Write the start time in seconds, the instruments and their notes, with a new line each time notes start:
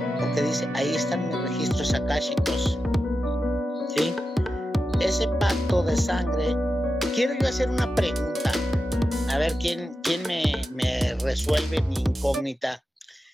Already playing: synth keys B2 F#3 B3, string section C#3 D3 B3 F#4, harp C#4 F#4 C#5, swell
0.00 harp B3 B4, soft synth lead E5
0.19 synth keys B2, harp D4 D5, soft synth lead D5
0.38 harp B3 B4
0.76 harp C#4 C#5
0.95 harp B3 B4
1.14 synth keys F#3
1.33 harp F#3 F#4, synth keys B3
1.71 808-style bass B1, harp D4 D5, kick
1.90 808-style bass B1, harp B3 B4, kick
2.28 harp C#4 C#5
2.37 808-style bass B1, kick
2.47 harp B3 B4, finger snap, snare
2.66 808-style bass B1, kick
2.85 808-style bass B1, harp A#3 A#4
2.94 808-style bass B1, kick
3.04 harp B3 B4
3.23 harp D4 D5
3.42 harp B3 B4
3.80 harp C#4 C#5
3.99 harp B3 B4, finger snap, snare
4.18 cross-stick
4.37 808-style bass B1, harp F#3 F#4, kick
4.46 cross-stick
4.75 808-style bass B1, harp D4 D5, kick
4.94 808-style bass B1, harp B3 B4, kick
5.32 808-style bass D2, harp C#4 C#5
5.41 808-style bass D2, kick
5.50 harp B3 B4, finger snap, snare
5.69 808-style bass F#2, kick
5.89 808-style bass B1, harp A#3 A#4
5.98 808-style bass B1, kick
6.08 harp B3 B4
6.26 harp D4 D5
6.45 harp B3 B4
6.84 harp C#4 C#5
7.02 harp B3 B4, finger snap, snare
7.40 808-style bass B1, harp F#3 F#4, kick
7.78 808-style bass B1, harp D4 D5, kick, closed hi-hat
7.97 808-style bass B1, harp B3 B4, kick, closed hi-hat
8.16 closed hi-hat
8.35 harp C#4 C#5, closed hi-hat
8.40 closed hi-hat
8.45 808-style bass B1, kick, closed hi-hat
8.50 closed hi-hat
8.54 harp B3 B4, finger snap, snare, closed hi-hat
8.73 808-style bass B1, kick
8.92 808-style bass B1, harp A#3 A#4, closed hi-hat
9.02 808-style bass B1, kick
9.11 harp B3 B4, open hi-hat
9.30 closed hi-hat
9.49 closed hi-hat
9.68 closed hi-hat
10.06 finger snap, snare, closed hi-hat
10.25 cross-stick, closed hi-hat
10.44 808-style bass B1, kick
10.54 cross-stick
10.63 closed hi-hat
10.82 808-style bass B1, kick, closed hi-hat
11.01 808-style bass B1, kick, closed hi-hat
11.20 closed hi-hat
11.39 808-style bass D2, closed hi-hat
11.44 closed hi-hat
11.49 808-style bass D2, kick, closed hi-hat
11.53 closed hi-hat
11.58 finger snap, snare, closed hi-hat
11.77 808-style bass F#2, kick
11.96 808-style bass B1, closed hi-hat
12.06 808-style bass B1, kick
12.15 open hi-hat
12.34 harp D4 D5, closed hi-hat